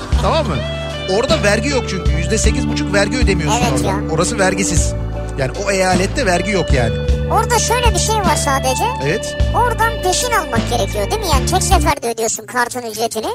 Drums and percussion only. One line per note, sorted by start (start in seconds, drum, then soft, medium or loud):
0.12 kick medium
0.12 closed hi-hat medium
0.90 closed hi-hat soft
1.28 snare medium
1.28 closed hi-hat medium
2.05 kick medium
2.05 closed hi-hat soft
2.44 kick medium
2.44 closed hi-hat medium
3.22 kick medium
3.22 closed hi-hat soft
3.60 snare medium
3.60 closed hi-hat medium
4.38 closed hi-hat soft
4.77 kick medium
4.77 closed hi-hat medium
5.54 closed hi-hat medium
5.92 snare medium
5.92 closed hi-hat medium
6.70 kick medium
6.70 snare soft
6.70 closed hi-hat medium
7.08 kick medium
7.08 closed hi-hat medium
7.85 kick medium
7.85 closed hi-hat medium
8.24 snare medium
8.24 closed hi-hat medium
9.01 closed hi-hat soft
9.40 kick medium
9.40 closed hi-hat medium
10.17 closed hi-hat soft
10.56 snare medium
10.56 closed hi-hat medium
11.33 kick medium
11.33 snare soft
11.33 closed hi-hat medium
11.71 kick medium
11.71 closed hi-hat medium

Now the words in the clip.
Tamam mı? Orada vergi yok çünkü. Yüzde sekiz buçuk vergi ödemiyorsun Evet orada. ya. Orası vergisiz. Yani o eyalette vergi yok yani. Orada şöyle bir şey var sadece. Evet. Oradan peşin almak gerekiyor değil mi? Yani tek seferde ödüyorsun kartın ücretini.